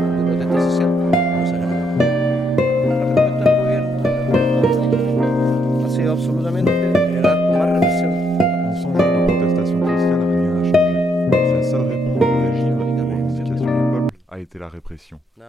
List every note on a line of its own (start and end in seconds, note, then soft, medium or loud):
0.00 0.50 F3 medium
0.00 0.52 C4 medium
0.00 0.55 G#4 medium
0.00 0.79 C5 medium
0.00 0.52 D#5 loud
0.00 2.01 G5 medium
0.50 1.94 F3 medium
0.50 1.95 C4 medium
0.55 1.97 G#4 medium
0.55 1.98 D5 loud
1.13 2.00 F5 loud
1.96 2.82 C3 medium
1.96 2.83 A#3 medium
2.00 2.84 D#4 medium
2.00 2.54 D5 loud
2.00 2.85 D5 medium
2.58 3.12 C5 loud
2.84 4.27 C3 medium
2.84 4.29 A#3 medium
2.88 4.30 D#4 medium
2.88 4.31 F5 medium
3.17 3.25 D#5 loud
3.46 4.04 D#5 loud
4.05 4.34 D5 medium
4.28 5.15 C3 medium
4.28 5.16 A#3 medium
4.33 5.17 D#4 medium
4.33 4.60 C5 medium
4.33 5.18 D5 loud
4.63 4.71 A#4 medium
4.92 6.04 A#4 medium
5.16 6.60 C3 medium
5.16 6.62 A#3 medium
5.20 6.63 D#4 medium
5.20 6.64 C5 loud
6.61 7.47 F3 medium
6.61 7.49 C4 medium
6.66 7.50 G#4 medium
6.66 6.94 C5 loud
6.66 7.51 D#5 medium
6.95 7.03 D5 loud
7.24 7.78 D#5 loud
7.49 8.93 F3 medium
7.49 8.94 C4 medium
7.54 8.96 G#4 medium
7.54 8.97 G5 medium
7.82 8.39 F5 loud
8.40 8.99 F5 loud
8.95 9.80 F3 medium
8.95 9.82 C4 medium
8.99 9.83 G#4 medium
8.99 9.28 D5 loud
8.99 9.84 D#5 loud
9.28 10.74 C5 loud
9.82 11.26 F3 medium
9.82 11.28 C4 medium
9.87 11.29 G#4 medium
9.87 11.30 D#5 loud
10.74 11.32 D#5 loud
11.27 12.13 C3 medium
11.27 12.15 A#3 medium
11.31 12.16 D#4 medium
11.31 12.21 C5 loud
11.31 12.17 D5 medium
12.15 13.59 C3 medium
12.15 13.60 A#3 medium
12.20 13.62 D#4 medium
12.20 14.09 A#4 medium
12.20 13.63 F5 medium
13.61 14.09 C3 medium
13.61 14.09 A#3 medium
13.65 14.09 D#4 medium
13.65 14.09 D5 loud